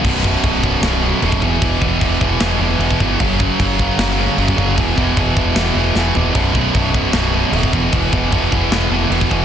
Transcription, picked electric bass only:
\new Staff \with { instrumentName = "Picked electric bass" } { \clef bass \time 4/4 \key e \dorian \tempo 4 = 152 b,,,4 b,,,4 b,,,4 dis,,8 e,,8 | e,,8 e,,8 e,,8 e,,8 e,,8 e,,8 e,,8 g,,8 | fis,,4 fis,,4 fis,,4 fis,,8 fis,,8 | e,,8 e,,8 e,,8 e,,8 e,,8 e,,8 e,,8 e,,8 |
b,,,4 b,,,4 b,,,4 d,,8 e,,8 | e,,8 e,,8 e,,8 e,,8 e,,8 e,,8 e,,8 e,,8 | }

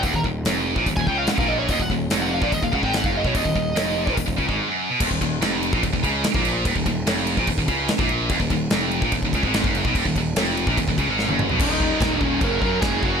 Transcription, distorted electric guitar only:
\new Staff \with { instrumentName = "Distorted electric guitar" } { \clef bass \time 4/4 \key ees \minor \tempo 4 = 146 ees,16 ees,16 ees,8 f,8. bes,16 ees,16 ees,16 des8 r16 bes,8. | ees,16 ees,16 ees,8 f,8. bes,16 ees,16 ees,16 des16 aes,8 ges,8 ces16 | ees,16 ees,16 ees,8 f,8. bes,16 ees,16 ees,16 des16 aes,8 ges,8 ces16 | ees,16 ees,16 ees,8 f,8. bes,16 ees,16 ees,16 des8 r16 bes,8. |
ees,16 ees,16 ees,8 f,8. bes,16 ees,16 ees,16 des8 r16 bes,8. | ees,16 ees,16 ees,8 f,8. bes,16 ees,16 ees,16 des16 aes,8 ges,8 ces16 | ees,16 ees,16 ees,8 f,8. bes,16 ees,16 ees,16 des16 aes,8 ges,8 ces16 | <ees, bes, ees>8 <ees, bes, ees>8 <ees, bes, ees>8 <ees, bes, ees>8 <ges, des ges>8 <ges, des ges>8 <ges, des ges>8 <ges, des ges>8 | }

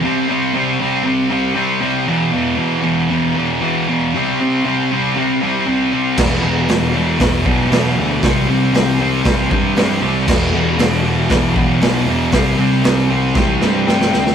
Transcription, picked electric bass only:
\new Staff \with { instrumentName = "Picked electric bass" } { \clef bass \time 4/4 \key c \lydian \tempo 4 = 117 r1 | r1 | r1 | e,,8 e,,8 e,,4 e,,8 b,,8 b,,8 d,8 |
c,8 c,8 c,4 c,8 g,8 g,8 c,8 | e,,8 e,,8 e,,4 e,,8 b,,8 b,,8 e,,8 | c,8 c,8 c,4 c,8 g,8 g,8 d,8 | }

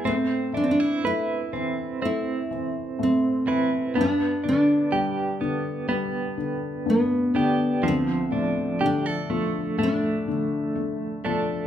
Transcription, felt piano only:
\new Staff \with { instrumentName = "Felt piano" } { \clef bass \time 4/4 \key a \minor \tempo 4 = 62 a,8 e8 a8 e8 a8 e8 a,8 e8 | g,8 d8 g8 d8 g8 d8 g,8 d8 | d,8 a,8 d8 f8 a,8 d8 a8 f8 | }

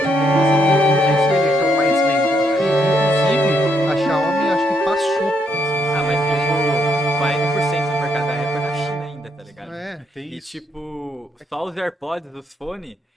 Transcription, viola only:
\new Staff \with { instrumentName = "Viola" } { \time 4/4 \key d \minor \tempo 4 = 43 cis'16 e'16 g'16 a'16 g'16 e'16 cis'16 e'16 g'16 a'16 g'16 e'16 cis'16 e'16 g'16 a'16 | a'1 | }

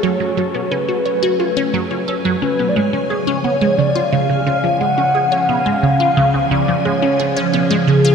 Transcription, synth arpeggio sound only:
\new Staff \with { instrumentName = "Synth arpeggio sound" } { \time 4/4 \key cis \phrygian \tempo 4 = 88 fis16 fis16 fis16 b16 cis'16 fis'16 cis''16 fis'16 eis'16 cis'16 fis16 cis'16 a'16 fis16 cis'16 b16 | gis16 cis'16 gis'16 cis'16 b16 gis16 cis16 eis'16 cis16 cis16 cis16 eis16 gis16 cis'16 gis'16 cis'16 | b16 gis16 cis16 eis'16 cis16 cis16 cis16 eis16 gis16 cis'16 gis'16 cis'16 b16 gis16 cis16 eis'16 | }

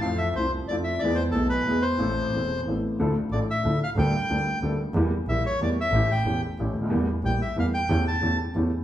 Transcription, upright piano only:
\new Staff \with { instrumentName = "Upright piano" } { \clef bass \time 3/4 \key a \minor \tempo 4 = 184 <f, f a c' e' f'>4 <c, c a c' e' f'>4 <f, f a c' e' f'>4 | <e, e gis b gis'>4 <b,, b, e gis b gis'>4 <e, e gis b gis'>4 | <a,, a, e a c' a'>4 <e,, e, e a c' a'>4 <a,, a, e b c' a'>4 | \key d \minor <d, d f d' e' a'>8 r8 <a,, a, f d' e' a'>8 r8 <d, d f d' e' a'>8 r8 |
<d, d g bes d' a'>8 r8 <d, d g bes d' a'>8 r8 <d, d g bes d' a'>8 r8 | <e, e g bes g'>8 r8 <bes,, bes, e g bes g'>8 r8 <e, e g bes g'>8 r8 | <a,, a, e a cis' g'>8 r8 <e,, e, e a cis' g'>8 r8 <a,, a, e a cis' g'>8 r32 cis,32 d,32 ees,32 | <e, e g bes g'>8 r8 <bes,, bes, e g bes g'>8 r8 <e, e g bes g'>8 r8 |
<e, e a cis' g'>8 r8 <e, e a cis' g'>8 r8 <e, e a cis' g'>8 r8 | }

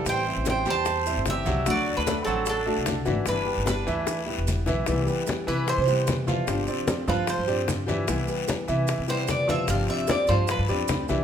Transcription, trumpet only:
\new Staff \with { instrumentName = "Trumpet" } { \time 4/4 \key c \major \tempo 4 = 150 c''4 c''8 c''4. g'4 | \tuplet 3/2 { fis'4 d'8~ d'8 c'4 } d'4. r8 | d'4 d'4. r4. | r1 |
r1 | r1 | r1 | }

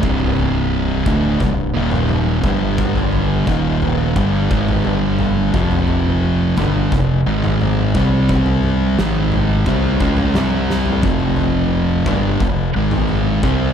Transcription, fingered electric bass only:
\new Staff \with { instrumentName = "Fingered electric bass" } { \clef bass \time 4/4 \key c \minor \tempo 4 = 87 c,,4. d,,8 c,,8 ees,,4 g,,8~ | g,,4 ees,,4 g,,8 aes,,8 g,,4 | f,,4. g,,8 f,,8 aes,,4 c,8~ | c,4 aes,,4 c,8 des,8 c,4 |
f,,4. g,,8 f,,8 aes,,4 c,8 | }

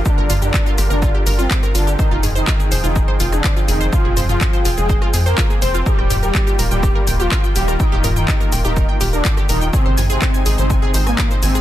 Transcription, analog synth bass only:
\new Staff \with { instrumentName = "Analog synth bass" } { \clef bass \time 4/4 \key f \dorian \tempo 4 = 124 r16 g,,16 g,,8 r8 g,,16 g,,8 r16 g,,8 r8 g,,8 | r16 f,,16 f,,8 r8 f,,16 f,,8 r16 f,,8 r8 f,,8 | r16 f,,16 f,,8 r8 f,,16 f,,8 r16 f,8 r8 f,,8 | r16 ees,,16 ees,,8 r8 ees,,16 ees,,8 r16 ees,,8 r8 ees,,8 |
r16 ees,,16 ees,,8 r8 ees,,16 ees,,8 r16 ees,,8 r8 ees,,8 | r16 aes,,16 aes,,8 r8 aes,,16 aes,,8 r16 aes,,8 r8 aes,,8 | }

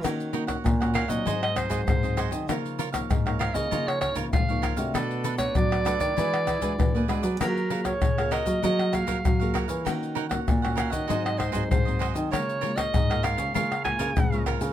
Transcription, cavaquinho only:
\new Staff \with { instrumentName = "Cavaquinho" } { \time 4/4 \key des \major \tempo 4 = 98 <ees' bes' des'' ges''>8 <ees' bes' des'' ges''>16 <bes' des'' ges''>8 <bes' des'' ges''>16 <ees' bes' des'' ges''>16 <bes' des'' ges''>16 <ges' aes' c'' ees''>8 <ges' aes' c'' ees''>16 <ges' aes' c'' ees''>16 r16 <aes' c'' ees''>16 <ges' aes' c'' ees''>16 <aes' c'' ees''>16 | <f' bes' des'' f''>8 <f' bes' des'' f''>16 <bes' des'' f''>8 <bes' des'' f''>16 <f' bes' des'' f''>16 <bes' des'' f''>16 <f' bes' des'' f''>8 <f' bes' des'' f''>16 <f' bes' des'' f''>16 r16 <bes' des'' f''>16 <f' bes' des'' f''>16 <bes' des'' f''>16 | <d' a' b' d''>8 <d' a' b' d''>16 <a' b' d''>8 <a' b' d''>16 <d' a' b' d''>16 <a' b' d''>16 <e' gis' b' d''>8 <e' gis' b' d''>16 <e' gis' b' d''>16 r16 <gis' b' d''>16 <e' gis' b' d''>16 <gis' b' d''>16 | <ges' bes' des'' f''>8 <ges' bes' des'' f''>16 <bes' des'' f''>8 <bes' des'' f''>16 <ges' bes' des'' f''>16 <bes' des'' f''>16 <ges' bes' des'' f''>8 <ges' bes' des'' f''>16 <ges' bes' des'' f''>16 r16 <bes' des'' f''>16 <ges' bes' des'' f''>16 <bes' des'' f''>16 |
<ees' bes' des'' ges''>8 <ees' bes' des'' ges''>16 <bes' des'' ges''>8 <bes' des'' ges''>16 <ees' bes' des'' ges''>16 <bes' des'' ges''>16 <ges' aes' c'' ees''>8 <ges' aes' c'' ees''>16 <ges' aes' c'' ees''>16 r16 <aes' c'' ees''>16 <ges' aes' c'' ees''>16 <aes' c'' ees''>16 | <f' bes' des'' f''>8 <f' bes' des'' f''>16 <bes' des'' f''>8 <bes' des'' f''>16 <f' bes' des'' f''>16 <bes' des'' f''>16 <f' bes' des'' f''>8 <f' bes' des'' f''>16 <f' bes' des'' f''>16 r16 <bes' des'' f''>16 <f' bes' des'' f''>16 <bes' des'' f''>16 | }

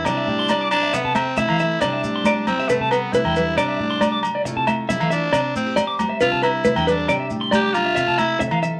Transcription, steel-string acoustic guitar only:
\new Staff \with { instrumentName = "Steel-string acoustic guitar" } { \time 4/4 \key c \major \tempo 4 = 137 << { <g e' g' d''>8 g'8 d''8 e'16 g'16 a'8 a'4. | <g e' g' c''>8 g'8 c''8 e'16 g'16 b'8 a'8 d'8 d'8 | d''8 g'8 d''8 g'8 <a e' f' a'>8 f'8 g16 a16 f'8 | c''8 e'16 g'16 c''8 g'8 d'8 d'8 c'16 d'16 a'8 |
<g d' g' d''>8 g'8 d'8 d'8 <a c'>8 c'8 a'8 f'8 | } \\ { c4. g8 c4. a8 | c4. g8 c4. g8 | c4. g8 c4. a8 | c4. g8 c4. g8 |
c4. g8 c2 | } >> }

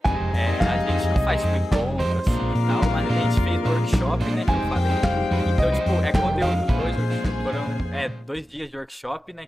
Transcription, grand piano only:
\new Staff \with { instrumentName = "Grand piano" } { \time 4/4 \key f \dorian \tempo 4 = 108 aes''4 f''4 ees''4 d''8 c''8~ | c''8 r2. r8 | aes''4 f''4 ees''4 g''8 f''8~ | f''8 r2. r8 | }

